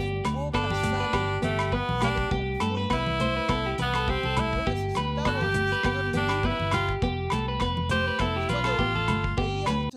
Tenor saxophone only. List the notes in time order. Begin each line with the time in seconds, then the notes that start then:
0.54 D4
1.44 A3
1.74 B3
2.04 D4
2.93 E4
3.82 B3
4.10 C4
4.39 E4
5.28 G4
6.17 D4
6.46 E4
6.74 F4
7.91 G4
8.20 E4
8.50 F4